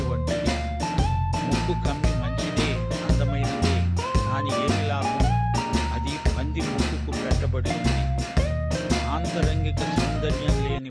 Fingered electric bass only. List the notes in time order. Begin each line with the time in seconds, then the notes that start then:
Already playing: D#2
0.45 D2
0.98 F1
1.51 A1
2.04 A1
2.57 A1
3.09 A#1
3.62 F2
4.15 G#2
4.68 G2
5.20 A#1
5.73 D2
6.26 D2
6.78 D2
7.31 F1
7.84 C2
8.37 D#2
8.89 D2
9.42 F1
9.96 A1
10.48 A1